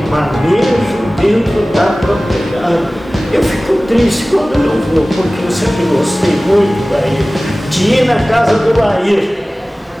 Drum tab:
CC |----------------|x-----------x---|----------------|----------------|
HH |x-x-x-x-x-x-x-o-|----------------|xxxx-xxxxxxx-xxx|xxxx-xxxxxxx-xxx|
TB |----x-------x---|----------------|----------------|----------------|
SD |----o-------o---|o-----o-o---o---|----o-------o---|----o-------o---|
BD |--------o-o---o-|o-----o-o---o---|o--o----o-------|---o------o---o-|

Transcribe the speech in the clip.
manejo dentro da propriedade eu fico triste quando eu vou, porque eu sempre gostei muito Bahia, de ir na casa do Lair,